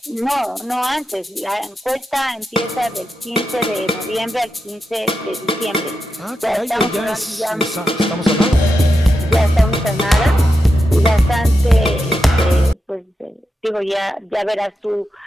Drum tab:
CC |----------------|----------------|----------------|----------------|
HH |----------------|----------------|----------------|----------------|
SH |xxxxxxxxxxxxxxxx|xxxxxxxxxxxxxxxx|xxxxxxx-xxxxxxxx|xxxxxxxxxxxx----|
CP |----------------|----------------|----------------|----------------|
SD |----------------|---r-----r-r-r--|------r--r-r----|---r-----r-ro-oo|
BD |----------------|----------------|----------------|----------------|

CC |x---------------|----------------|
HH |--o-p-o-p-o-p-o-|p-o-p-o-p-o-p-o-|
SH |-xxxxxxxxxxxxxxx|xxxxxxxxxxxxxxxx|
CP |------------x---|------------x---|
SD |------r--r-r----|---r-----r-r-r--|
BD |o---o---o---o---|o---o---o---o---|